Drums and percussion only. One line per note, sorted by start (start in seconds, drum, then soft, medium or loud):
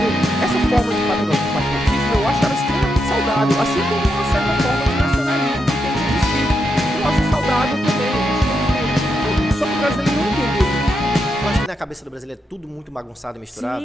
0.23 snare loud
0.23 open hi-hat medium
0.64 kick medium
0.78 kick loud
0.78 open hi-hat medium
1.33 snare loud
1.33 open hi-hat medium
1.87 kick loud
1.87 open hi-hat medium
2.15 kick medium
2.42 snare loud
2.42 open hi-hat medium
2.83 kick medium
2.96 kick loud
2.96 open hi-hat medium
3.50 snare loud
3.50 open hi-hat medium
4.05 kick loud
4.05 open hi-hat medium
4.32 kick medium
4.59 snare loud
4.59 open hi-hat medium
4.86 kick medium
5.00 kick medium
5.13 kick medium
5.13 open hi-hat medium
5.67 snare loud
5.67 open hi-hat medium
5.96 snare medium
6.09 floor tom medium
6.22 kick loud
6.22 open hi-hat medium
6.22 crash loud
6.50 kick medium
6.77 snare loud
6.77 open hi-hat medium
7.18 kick medium
7.32 kick medium
7.32 open hi-hat medium
7.87 snare loud
7.87 open hi-hat medium
8.42 kick loud
8.42 open hi-hat medium
8.69 kick medium
8.96 snare loud
8.96 open hi-hat medium
9.37 kick medium
9.51 kick loud
9.51 open hi-hat medium
10.06 snare loud
10.06 open hi-hat medium
10.61 kick loud
10.61 open hi-hat medium
10.88 kick medium
11.15 snare loud
11.15 open hi-hat medium
11.56 kick medium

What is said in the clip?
Eh, essa forma de patriotismo eu acho ela extremamente saudável, assim como uma certa forma de nacionalismo que tem que existir, que eu acho saudável também. A gente tem que ter. Só que o brasileiro não entendeu isso. Tu acha que na cabeça do brasileiro é tudo muito bagunçado e misturado?